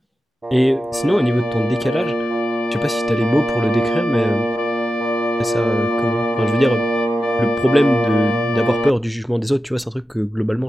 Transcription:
0.43 A#2
0.91 A#3 F4 D5
1.38 A#2
1.85 A#3 F4 D5
2.30 A#2
2.76 A#3 F4 D5
3.21 A#2
3.69 A#3 F4 D5
4.13 A#2
4.56 A#3 F4 D5
5.01 A#2
5.45 A#3 F4 D5
5.90 A#2
6.35 A#3 F4 D5
6.79 A#2
7.22 A#3 F4 D5
7.65 A#2 A#3 F4 D5
8.09 A#3 F4 D5
8.53 A#2

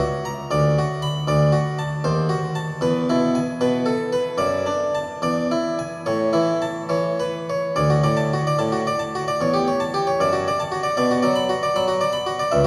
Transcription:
0.00 F#4
0.25 A#5
0.51 D2 D5
0.79 F#4
1.02 B5
1.28 D2 D5
1.52 F#4
1.79 A5
2.04 D#2 C5
2.29 F#4
2.55 A5
2.81 E2 B4
3.10 B2 E4
3.35 G#5
3.61 B2 B4
3.86 A4
4.13 B4
4.38 F#2 D5
4.66 D4
4.95 A5
5.22 E2 D5
5.51 E4
5.79 G#5
6.06 A2 C#5
6.33 E3 E4
6.62 A5
6.89 E3 C#5
7.20 B4
7.50 C#5
7.76 D2 D5
7.90 F#4
8.04 A2 D5
8.17 A5
8.33 F#4
8.47 D5
8.59 A2 A5
8.72 F#4
8.87 D5
8.99 A5
9.15 F#4
9.28 D5
9.41 E2 C#5
9.54 G4
9.68 C#5
9.80 A5
9.94 G4
10.07 C#5
10.20 F#2 D5
10.33 F#4
10.48 D5
10.60 A5
10.72 F#4
10.83 D5
10.97 B2 D5
11.11 F#4
11.23 F#3 D5
11.36 B5
11.49 F#4
11.63 D5
11.76 F#3 B5
11.88 F#4
12.01 D5
12.13 B5
12.26 F#4
12.39 D5
12.52 C#2 E5

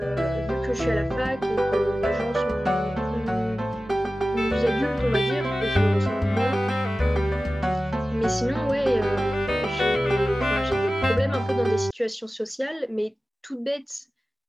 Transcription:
Already playing: B3 B4 D5
0.00 C2
0.17 E3 E4 E5
0.49 G3 G4 C5
0.78 C2 E3 E4 E5
1.10 A1 G3 G4 C5
1.25 G1
1.42 G3 G4 G5
1.57 G3 G4 B4 G5
1.72 G3 G4 B4 D5 G5
2.03 D2 B3 B4 C5 D5 E5
2.19 G3 G4 G5
2.35 B3 B4 D5
2.49 D2
2.65 F#3 F#4 D5 F#5
2.96 A3 A4 C5
3.26 A1 F#3 F#4 F#5
3.58 A3 A4 C5
3.73 G1
3.89 G3 G4 G5
4.05 G3 G4 G5
4.20 G3 G4 G5
4.37 A4
4.50 D2 B3 F#4 B4 D5
4.66 G3 G4 G5
4.81 B3 B4 D5
4.97 C2 D4
5.13 G3 G4 G5
5.30 F#4
5.41 C4 E4 C5 E5
5.51 F#4
5.61 G4
5.75 G2 G3 D4 G4 G5
5.93 C4
6.05 F#2 E3 C4 C5 E5
6.22 G2 G3
6.36 G3 C4 G4 G5
6.52 G3 B3 G4 G5
6.68 G3 C4 G4 G5
6.86 A3
6.99 D2 G#3 B3 B4 D5
7.15 G3 G4 G5
7.31 B3 B4 D5
7.45 D2
7.62 F#3 F#4 F#5
7.92 A3 A4 C5
8.23 A1 F#3 F#4 F#5
8.55 A3 A4 C5
8.69 G1
8.86 G3 G4 G5
9.02 G3 B3 G4 G5
9.17 G3 C4 G4 G5
9.33 D4
9.47 D2 B3 D#4 B4 D5
9.63 G3 E4 G4 G5
9.79 B3 F#4 B4 D5
9.94 C2 E4
10.06 G3 D4 G4
10.11 G5
10.17 C4
10.27 B3
10.40 C4 D4 C5 E5
10.57 C4
10.71 G2 G3 D4 G4 G5
10.88 E4
11.02 F#2 C4 C5 E5
11.17 G2
11.33 G3 G4 G5
11.49 G3 G4 G5
11.65 G3 G4 G5

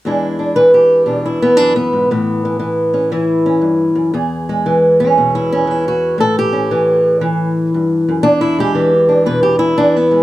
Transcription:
0.05 E2 G#3 D4 E4
0.39 D4
0.56 E3 B4
0.74 G4
1.06 B2 D4
1.26 E4
1.42 B3
1.57 F#2 D4
1.76 B3
1.93 G#2
2.11 A2 E3
2.45 E3
2.59 E3
2.94 C#4
3.12 E3 E4
3.46 C#4
3.62 G2
3.95 F#2
4.14 E2 G#4
4.49 G#3
4.66 E3
5.00 C#4
5.18 B2
5.35 E4
5.52 C#4
5.67 E3 E4
5.88 F#4
6.18 A2 A4
6.39 G4
6.53 C#4
6.71 E3
7.21 E3
7.74 G2
8.09 F#2
8.23 E2 D4
8.41 E4
8.59 G#3 G4
8.75 E3
9.09 D4
9.26 B2 B4
9.43 G4
9.59 E4
9.78 E3 D4
9.96 B3
10.11 G#3

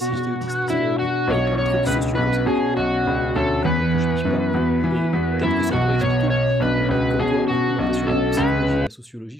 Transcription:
Already playing: B2 B3 D4 F#4
0.12 F#4
0.41 B3
0.70 D4 E4
0.99 F#4
1.28 B1 B2 C#5
1.58 C#4 C#5
1.87 C#2 D4 B4
2.15 B1 F#4 B4
2.46 B2 C#4 G#4
2.77 B1 F#4
3.05 C#2 D4
3.35 D2 C#4 A4
3.64 E2 E3 B4
3.95 E4
4.24 F#2 B3
4.53 E2 F#4
4.83 E3 E4
5.13 E2 F#4
5.42 F#2 B3 E4
5.72 B1 B2 F#4
6.01 B2 C#5
6.30 C#4 C#5
6.60 B1 D4 B4
6.89 C#2 F#4 B4
7.20 B2 C#4 G#4
7.48 B2 F#4
7.79 B1 D4
8.07 B1 C#4 A4
8.37 C#2 C#3 B4
8.69 F4

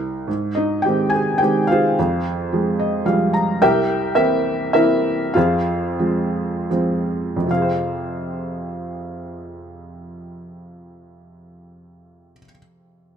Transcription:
Already playing: C2
0.27 G#2
0.55 D#4 D#5
0.82 G4 G5
0.86 D#3 G#3 C4
1.10 G#5
1.14 G#4
1.38 D#3 G#3 C4 G5
1.43 G4
1.67 F5
1.71 F4 G#4 C5
1.99 F2
2.52 F3 G#3
2.79 D#5
3.05 F3 G3 G#3 F5
3.33 A#5
3.62 C2 G4 A#4 E5 G5
4.15 E3 A#3 C4 E4 A#4 E5
4.73 E3 A#3 C4 E4 A#4 E5
5.34 F2 F4 G#4 C5 F5
5.99 F3 G#3 C4
6.70 F3 G#3 C4
7.36 F2
7.42 C3
7.47 F3 F5
7.51 C4
7.56 G#4
7.62 C5

